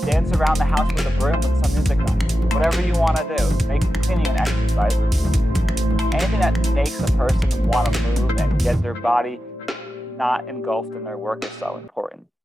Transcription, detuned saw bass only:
0.12 0.45 F1 loud
0.47 1.22 F1 medium
1.21 1.44 A1 medium
1.42 1.85 C2 medium
1.86 3.15 A1 loud
3.38 3.58 G1 medium
3.60 3.93 A1 loud
3.94 5.11 A1 medium
5.12 5.32 D2 medium
5.34 5.67 A1 loud
5.68 6.85 A1 medium
7.07 7.41 A1 loud
7.42 8.59 A1 medium
8.60 8.80 E2 loud

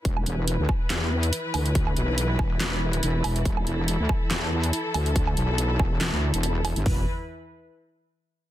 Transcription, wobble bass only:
0.05 0.25 E1 medium
0.26 0.57 E1 medium
0.59 0.67 D2 loud
0.90 1.31 E2 loud
1.54 1.95 D2 loud
1.97 2.38 B1 loud
2.39 2.83 E1 medium
2.83 3.01 D#1 medium
3.03 3.23 E1 loud
3.24 3.44 E1 loud
3.45 3.65 E1 loud
3.67 3.98 E1 medium
4.00 4.08 D2 loud
4.31 4.72 E2 loud
4.94 5.35 D2 loud
5.37 5.78 B1 loud
5.80 6.11 E1 medium
6.12 6.32 D2 loud
6.34 6.74 E1 loud
6.76 6.84 G1 medium
6.86 7.06 E1 loud

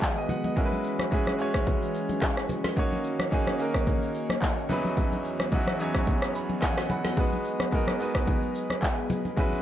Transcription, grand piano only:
0.00 0.56 G#3 medium
0.00 0.59 B3 medium
0.00 0.59 D#4 medium
0.00 0.58 F#4 medium
0.00 0.58 A#4 medium
0.00 0.59 B4 medium
0.17 0.29 D#5 medium
0.30 0.44 F#5 medium
0.45 0.71 D#5 medium
0.56 1.01 G#3 medium
0.56 1.02 C#4 medium
0.56 1.02 E4 medium
0.56 1.03 F#4 medium
0.56 0.65 A#4 medium
0.65 1.06 B4 medium
1.11 1.34 G#3 medium
1.11 1.34 C#4 medium
1.11 1.35 E4 medium
1.11 1.35 F#4 medium
1.11 1.36 G#4 medium
1.38 2.27 G#3 medium
1.38 2.28 C#4 medium
1.38 2.28 E4 medium
1.38 2.29 F#4 medium
1.38 2.29 C#5 medium
2.76 3.22 A#3 medium
2.76 3.22 C#4 medium
2.76 3.22 D#4 medium
2.76 3.23 F#4 medium
2.76 3.23 C#5 medium
3.31 3.54 A#3 medium
3.31 3.54 C#4 medium
3.31 3.55 D#4 medium
3.31 3.55 F#4 medium
3.31 3.56 G#4 medium
3.59 4.48 A#3 medium
3.59 4.48 C#4 medium
3.59 4.48 D#4 medium
3.59 4.49 F#4 medium
3.59 4.49 A#4 medium
4.69 5.36 E2 medium
4.69 5.37 F#3 medium
4.69 5.37 C#4 medium
4.69 5.37 D#4 medium
4.69 5.38 E4 medium
4.69 5.38 B4 loud
5.51 5.74 E2 medium
5.51 5.75 F#3 medium
5.51 5.75 C#4 medium
5.51 5.75 D#4 medium
5.51 5.76 E4 medium
5.51 5.76 F#4 medium
5.79 6.68 E2 medium
5.79 6.68 F#3 medium
5.79 6.68 C#4 medium
5.79 6.69 D#4 medium
5.79 6.69 E4 medium
5.79 6.69 C#5 medium
6.35 6.61 B5 medium
6.63 6.77 F#5 medium
6.63 6.77 G#5 medium
6.78 6.90 G#5 medium
6.90 7.04 F#5 medium
6.90 7.05 B5 medium
7.06 7.31 F#5 medium
7.16 7.62 G#3 medium
7.16 7.62 B3 medium
7.16 7.63 D#4 medium
7.16 7.63 F#4 medium
7.16 7.64 B4 medium
7.71 7.94 G#3 medium
7.71 7.95 B3 medium
7.71 7.95 D#4 medium
7.71 7.96 F#4 medium
7.71 7.96 A#4 medium
7.99 8.88 G#3 medium
7.99 8.88 B3 medium
7.99 8.89 D#4 medium
7.99 8.89 F#4 medium
7.99 8.90 B4 medium
9.37 9.62 G#3 medium
9.37 9.62 C#4 medium
9.37 9.62 E4 medium
9.37 9.62 F#4 medium
9.37 9.62 B4 medium

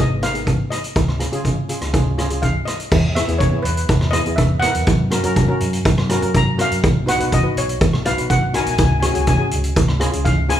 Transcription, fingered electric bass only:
0.00 0.60 G#1 medium
0.96 1.24 C#2 medium
1.33 1.70 C#3 medium
1.81 2.57 C#2 medium
2.92 3.20 E2 medium
3.28 3.47 E2 medium
3.64 3.83 E2 loud
3.89 4.17 E2 loud
4.26 4.63 E2 medium
4.75 4.84 E2 loud
4.87 5.16 F#2 medium
5.24 5.43 F#2 medium
5.61 5.79 F#2 medium
5.85 6.13 F#2 loud
6.21 6.59 F#2 medium
6.71 6.80 F#2 medium
6.84 7.11 B1 medium
7.19 7.38 B1 loud
7.56 7.75 B1 medium
7.82 8.09 B1 loud
8.17 8.55 B1 medium
8.66 8.75 B1 loud
8.79 9.07 C#2 medium
9.16 9.34 C#2 loud
9.52 9.71 C#2 loud
9.76 10.04 C#2 loud
10.14 10.51 C#2 medium

